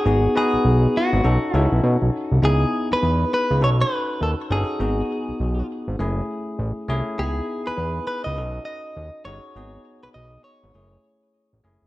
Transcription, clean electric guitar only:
0.00 0.36 G#4 loud
0.37 0.97 G#4 loud
0.97 1.57 F#4 medium
1.57 1.81 E4 medium
2.45 2.88 G#4 medium
2.93 3.33 B4 loud
3.34 3.60 B4 loud
3.64 3.69 C#5 loud
3.81 4.22 B4 loud
4.23 4.31 A4 loud
4.52 5.66 G#4 medium
7.19 7.68 G#4 medium
7.67 8.06 B4 medium
8.07 8.24 B4 loud
8.24 8.63 D#5 loud
8.65 9.25 D#5 loud
9.25 10.03 C#5 loud
10.03 10.08 B4 medium
10.14 10.42 D#5 loud
10.44 11.59 C#5 medium

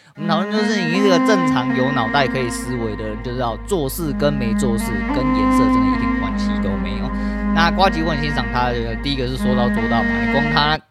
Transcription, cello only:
0.18 0.58 G#3 medium
0.56 0.96 A#3 medium
0.94 1.71 C4 loud
1.70 2.85 A#3 medium
4.02 4.81 G#3 medium
4.80 5.11 A#3 medium
5.10 5.18 D4 medium
5.16 5.96 C4 loud
5.94 6.32 A#3 medium
6.32 6.72 G#3 medium
6.70 7.11 G3 medium
7.09 7.84 G#3 medium
7.84 8.96 A#3 medium
9.39 9.79 G#3 medium
9.77 10.76 A#3 medium

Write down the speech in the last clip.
我们讨论就是你这个正常有脑袋可以思维的人，就知道做事跟没做事跟颜色真的一点关系都没有。那瓜吉我很欣赏他的，第一个是说到做到嘛，你光他。